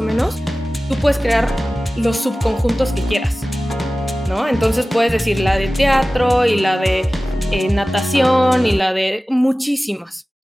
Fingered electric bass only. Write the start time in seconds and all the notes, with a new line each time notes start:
Already playing: D#2
0.19 D#2
0.74 C#2
1.76 C#2
3.42 C#2
4.53 D#2
5.19 A#1
6.20 F#2
7.87 F#2
8.70 D#2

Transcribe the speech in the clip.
o menos, tú puedes crear los subconjuntos que quieras, ¿no? Entonces puedes decir la de teatro y la de eh, natación y la de muchísimas.